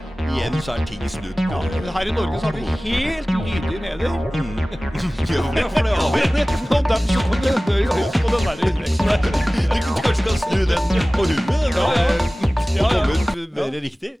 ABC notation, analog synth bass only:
X:1
M:4/4
L:1/16
Q:"Swing 16ths" 1/4=126
K:Ebm
V:1 name="Analog synth bass" clef=bass
E,,,16- | E,,,16- | E,,,16 | z6 E,,, z E,,, D,, B,,, B,,, z4 |
z6 E,,, z B,,, B,,, E,, A,,,4- A,,, | z6 E,,, z E,,, D,, B,,, B,,, z4 | z6 E,,, z B,,, B,,, E,, A,,,3 D,, E,,, |]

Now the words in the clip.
så, Igjen så er ting snudd. Ja, eh, men her i Norge så har vi helt lydige medier. ja, for det har vi. og derfor så kommer vi høy, høyest på den der indeksen der. Du kan- kanskje kan snu den på huet, den Ja, ja. der, og Ja, komme ut mer riktig.